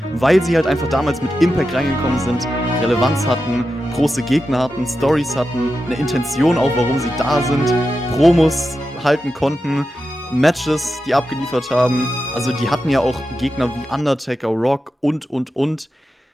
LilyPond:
<<
  \new Staff \with { instrumentName = "Violin section" } { \time 2/4 \key ees \minor \tempo 4 = 103 << { r8 ges''4 ges''8 | ges''8 ges''4 ges''8 | r8 fis''8 f''8 f''8 | r8 ges''8 r4 |
\key fis \major ais''2 | aes''4 fis''4 | gis''4 gis''4 | gis''4 gis''8 fis''16 gis''16 |
ais''4 \tuplet 3/2 { dis'''4 cis'''8 } | b''4 gis''16 ais''16 b''16 cis'''16 | dis'''4. cis'''8 | gis''4 gis''4 | } \\ { r2 | r2 | r2 | r4 f''8 d''8 |
r2 | r2 | r2 | r4 b''8 ais''8 |
r2 | r2 | r2 | r2 | } >> }
  \new Staff \with { instrumentName = "Violin section" } { \time 2/4 \key ees \minor r8 bes'4 bes'8 | bes'8 bes'4 bes'8 | r8 <b' dis''>8 <ces'' ees''>8 <ces'' ees''>8 | r8 <bes' ees''>8 <bes' d''>8 <bes' d''>8 |
\key fis \major cis''4 <b' dis''>4 | <aes' f''>4 <cis'' fis''>4 | <dis'' fis''>4 <dis'' fis''>4 | <cis'' eis''>4. r8 |
r8 <fis' ais'>8 r8 <fis' ais'>8 | r8 <gis' dis''>8 r8 <gis' dis''>8 | <gis' cis''>4 <ais' cis''>4 | <gis' cis''>4 <gis' cis''>8 r8 | }
  \new Staff \with { instrumentName = "Viola section" } { \time 2/4 \key ees \minor ees'8 f'8 ges'16 bes'16 aes'16 bes'16 | aes'8 ges'16 f'16 ees'8 des'8 | dis'4 f'16 des'16 ees'16 ces'16 | bes4. r8 |
\key fis \major eis'8 fis'8 gis'8 fis'16 dis'16 | f'16 fis'16 aes'8 ais'4 | dis'8 eis'8 fis'8 gis'16 fis'16 | eis'4 r4 |
r8 <fis fis'>8 r8 <fis fis'>8 | r8 <b dis'>8 r8 <b dis'>8 | <cis' eis'>4 <cis' fis'>4 | <cis' eis'>4 <cis' eis'>8 r8 | }
  \new Staff \with { instrumentName = "Cello section" } { \clef bass \time 2/4 \key ees \minor ees,4 ees,4 | ges,4 ges,4 | b,4 aes,4 | bes,4 bes,4 |
\key fis \major ais,4 b,4~ | b,4 ais,4 | b,2 | cis4. r8 |
ais'8 gis'8 fis'4 | gis'2 | b'8 gis'8 fis'4 | eis'4. r8 | }
  \new Staff \with { instrumentName = "Double bass section" } { \clef bass \time 2/4 \key ees \minor ees,4 ees,4 | ges,,4 ges,,4 | b,,4 aes,,4 | bes,,4 bes,,4 |
\key fis \major ais,,4 b,,4~ | b,,4 ais,,4 | b,,2 | cis,4. r8 |
fis,4 dis,4 | b,,4 b,,4 | b,,4 ais,,4 | cis,4. r8 | }
>>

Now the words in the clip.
weil sie halt einfach damals mit Impact reingekommen sind, Relevanz hatten, große Gegner hatten, Stories hatten, eine Intention auch, warum sie da sind Promos halten konnten, Matches, die abgeliefert haben. Also die hatten ja auch Gegner wie Undertaker, Rock und, und, und.